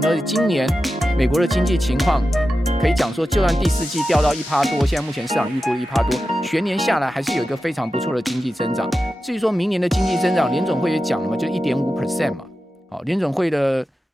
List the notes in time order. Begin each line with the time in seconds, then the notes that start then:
Already playing: D#3 G#3 C#4 F4
0.02 G#3 D#4 F4 C#5 D#5, closed hi-hat, cabasa
0.35 D#5, closed hi-hat, high woodblock
0.68 C#2 G#3 D#4 F4 C#5 F5, kick, closed hi-hat, cabasa
0.84 finger snap, snare
1.01 A#1 C#3 A#3 C#4 F4 C5 F5, closed hi-hat, high woodblock
1.34 closed hi-hat, cabasa
1.51 A#1 A#3 C#4 F4 C5 D#5, high woodblock
1.67 closed hi-hat
2.00 G#1 A#3 C#4 F4 C5 F5, finger snap, snare, closed hi-hat, cabasa, high woodblock
2.33 A#1 D#5, closed hi-hat
2.50 high woodblock
2.66 A#3 C#4 F4 C5, closed hi-hat, cabasa
2.82 A#1 F5
2.98 finger snap, cross-stick, snare, closed hi-hat, high woodblock
3.32 F#1 A#3 C#4 F4 C5, closed hi-hat, cabasa
3.49 snare
3.65 G#3 A#3 D#4 A#4, kick, closed hi-hat, downlifter
3.98 A#5, closed hi-hat
4.14 G#3 A#3 D#4 A#4, kick
4.31 closed hi-hat
4.63 G#3 A#3 D#4 A#4 F#5, finger snap, snare, closed hi-hat
4.81 kick
4.97 closed hi-hat
5.30 G#3 A#3 D#4 A#4 G#5, closed hi-hat
5.63 G#5, closed hi-hat
5.96 G#3 A#3 D#4 A#4 A#5, kick, closed hi-hat
6.11 finger snap, snare
6.29 F#3 A#3 D#4 A#4 A#5
6.78 F#3 A#3 D#4 A#4 G#5
7.27 F#3 A#3 D#4 A#4 F#5, finger snap, snare
7.93 F#3 A#3 D#4 A#4
8.26 finger snap, snare
8.59 F#3 A#3 D#4 A#4
8.92 F#3 A#3 D#4 A#4 F#5, kick, snare
9.91 F#3 A#3 D#4 A#4 F#5, kick, crash